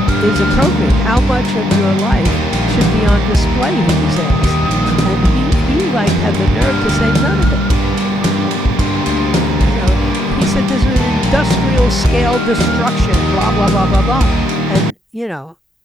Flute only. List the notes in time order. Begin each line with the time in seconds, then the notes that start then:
0.08 F6
0.63 A#5
0.89 C6
1.17 A#5
1.72 G5
2.81 D6
3.36 A#5
3.91 D6
4.16 D#6
6.62 F6
7.69 D6
8.79 C6
9.33 A#5
9.86 D6
10.42 D6
10.97 A5
11.23 A#5
11.78 C6
12.05 D6
12.33 F6
12.88 D#6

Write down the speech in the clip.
is appropriate? How much of your life should be on display? He was asked, and he he like had the nerve to say none of it. You know, he said this is an industrial scale destruction, blah blah blah blah blah, and you know,